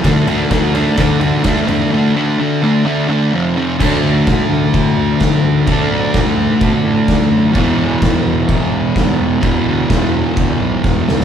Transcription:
<<
  \new Staff \with { instrumentName = "Distorted electric guitar" } { \time 4/4 \key d \lydian \tempo 4 = 128 <d a d'>8 <d a d'>8 <d a d'>8 <d a d'>8 <d a d'>8 <d a d'>8 <d a d'>8 <d a d'>8 | <d a d'>8 <d a d'>8 <d a d'>8 <d a d'>8 <d a d'>8 <d a d'>8 <f, c f>8 <f, c f>8 | <d a d'>1 | <d a d'>1 |
<e, b, e>1 | <e, b, e>1 | }
  \new Staff \with { instrumentName = "Picked electric bass" } { \clef bass \time 4/4 \key d \lydian d,8 d,8 d,4 d,4 d,8 e,8 | r1 | d,8 d,8 d,8 d,8 a,8 d,8 b,,8 d,8 | d,8 b,,8 d,4 b,8 a,8 d,8 fis,8 |
e,,8 e,,8 e,,8 e,,8 b,,8 e,,8 d,8 e,,8 | e,,8 d,8 e,,4 d,8 b,,8 e,,8 cis,8 | }
  \new DrumStaff \with { instrumentName = "Drums" } \drummode { \time 4/4 <bd cymr sn>8 cymr8 <bd cymr sn>8 cymr8 <bd cymr sn>8 cymr8 <bd cymr sn>8 cymr8 | r4 r4 r4 r4 | <cymc bd>4 <cymc bd sn>4 <cymc bd>4 <cymc bd sn>4 | <cymc bd>4 <cymc bd sn>4 <cymc bd>4 <cymc bd sn>4 |
<cymc bd>4 <cymc bd sn>4 <cymc bd>4 <cymc bd sn>4 | <cymc bd>4 <cymc bd sn>4 <cymc bd>4 <bd sn>8 sn16 sn16 | }
>>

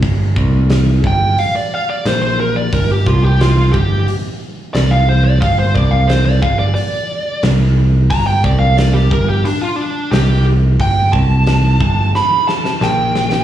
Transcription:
<<
  \new Staff \with { instrumentName = "Lead electric guitar" } { \time 4/4 \key c \major \tempo 4 = 89 r4. g''8 f''16 d''16 f''16 d''16 c''16 c''16 bes'16 d''16 | bes'16 g'16 f'16 g'16 f'8 g'8 r4 d''16 f''16 c''16 d''16 | f''16 c''16 d''16 f''16 c''16 d''16 f''16 d''16 d''4 r4 | bes''16 g''16 d''16 f''16 d''16 g'16 bes'16 g'16 d'16 f'16 d'8 g'8 r8 |
g''8 a''4. b''8 a''8 g''4 | }
  \new Staff \with { instrumentName = "Picked electric bass" } { \clef bass \time 4/4 \key c \major g,,8 c,4 g,,8 r4 bes,,4 | g,,8 c,4 g,,8 r4 c,4 | g,,8 c,4 g,,8 r4 c,4 | r8 c,4 g,,8 r4 c,4 |
g,,8 c,4 g,,8 r4 bes,,4 | }
  \new DrumStaff \with { instrumentName = "Drums" } \drummode { \time 4/4 <hho bd>8 bd8 <hho sn>8 bd8 hho4 <hho sn>4 | <hho bd>8 bd8 <hho sn>8 bd8 hho4 <hho sn>4 | <hho bd>8 bd8 <hho sn>8 bd8 hho4 <hho sn>4 | <hho bd>8 bd8 <hho sn>8 bd8 hho4 <hho sn>4 |
<hho bd>8 bd8 <hho sn>8 bd8 sn8 sn16 sn16 sn8 sn16 sn16 | }
>>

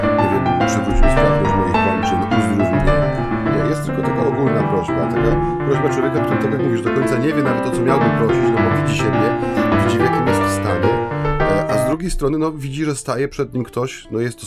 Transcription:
<<
  \new Staff \with { instrumentName = "Grand piano" } { \time 3/4 \key d \phrygian \tempo 4 = 106 << { d''16 a''8 g''16 f''8. e''16 d''8 bes''8 | a''8 g''8 f''8 e''8 d''4 | r2. | r2. |
r2. | r2. | \key g \minor bes'16 d''8 c''16 bes'8. a'16 g'8 ees''8 | } \\ { d'4 c'4 bes4 | a2. | e'16 d'8 c'16 bes8. a16 g8 e'8 | f'4 g'16 f'16 e'16 d'16 c'4 |
f'16 e'8 d'16 c'8. bes16 a8 f'8 | e'4 d'8 c'16 d'16 e'16 f'16 g'16 a'16 | d'2 ees'4 | } >> }
  \new Staff \with { instrumentName = "Grand piano" } { \clef bass \time 3/4 \key d \phrygian a,16 bes,16 c16 bes,16 a,8 bes,16 c16 d8 g,8~ | g,4 a,8 bes,16 cis16 d16 c16 bes,16 a,16 | d4 c16 bes,16 c16 d16 e8 c16 bes,16 | d16 e8 d16 c8. bes,16 a,8 f8 |
a4 g8 f16 e16 d8 c16 bes,16 | g,16 d8 c16 bes,8. a,16 g,8 e8 | \key g \minor g,4 bes,8 d8 ees8 c8 | }
>>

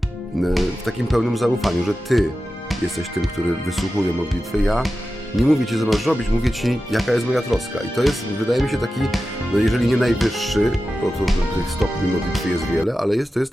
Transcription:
<<
  \new Staff \with { instrumentName = "String machine" } { \time 4/4 \key f \dorian \tempo 4 = 112 << { c'''1~ | c'''1~ | c'''1 | d'''1 |
c'''1~ | c'''1 | } \\ { <aes' c'' f''>1 | <bes' ees'' g''>1 | <aes' c'' f''>1 | <bes' d'' g''>1 |
<aes' c'' f''>1 | <bes' ees'' g''>1 | } >> }
  \new Staff \with { instrumentName = "Grand piano" } { \time 4/4 \key f \dorian r1 | r1 | r1 | r1 |
aes'8. aes'8. f'8. r4 aes'8 aes'16~ | aes'16 g'8. r16 bes'8. g'8. g'8. g'8 | }
  \new Staff \with { instrumentName = "Analog polysynth" } { \time 4/4 \key f \dorian <aes c' f' c''>2~ <aes c' f' c''>8 <aes c' f' c''>4. | <g c' ees' bes'>2~ <g c' ees' bes'>8 <g c' ees' bes'>4. | <aes c' f'>2~ <aes c' f'>8 <aes c' f' c''>4. | <bes d' g' d''>2~ <bes d' g' d''>8 <bes d' g' d''>4. |
<aes c' f' c''>2~ <aes c' f' c''>8 <aes c' f' c''>4. | <g c' ees' bes'>2~ <g c' ees' bes'>8 <g c' ees' bes'>4. | }
  \new Staff \with { instrumentName = "Analog synth bass" } { \clef bass \time 4/4 \key f \dorian r1 | r1 | r1 | r1 |
r16 f,,16 r16 f,,16 r8 f,,16 f,,16 r16 c,16 r16 c,16 r8 f,,16 f,,16 | r16 ees,,16 r16 ees,,16 r8 ees,16 ees,,16 r16 g,,16 r16 g,,16 r8 bes,,16 bes,,16 | }
  \new DrumStaff \with { instrumentName = "Drums" } \drummode { \time 4/4 bd4 <bd sn>4 bd4 <bd sn>4 | bd4 <bd sn>4 bd4 <bd sn>4 | bd4 <bd sn>4 bd4 <bd sn>4 | bd4 <bd sn>4 bd4 <bd sn>4 |
bd4 <bd sn>4 bd4 <bd sn>4 | bd4 <bd sn>4 bd4 <bd sn>4 | }
>>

